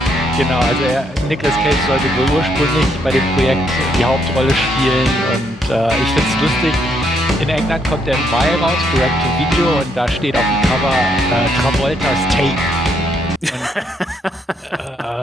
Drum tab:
CC |----------------|----------------|x---------------|----------------|
HH |x-x-x-x-x-x-x-x-|x-xxx-x-x-xxx-xx|--x-x-x-x-x-x-x-|x-xxx-x-x-xxx-xx|
SD |----o-------o---|----o-------o---|----o-------o---|----o-------o---|
BD |o---o---o---o---|o---o---o---o---|o---o---o---o---|o---o---o---o---|

CC |----------------|----------------|
HH |x-x-x-x-x-x-x-x-|x-xxx-x-x-xxx---|
SD |----o-------o---|----o-------o--o|
BD |o---o---o---o---|o---o---o---o-o-|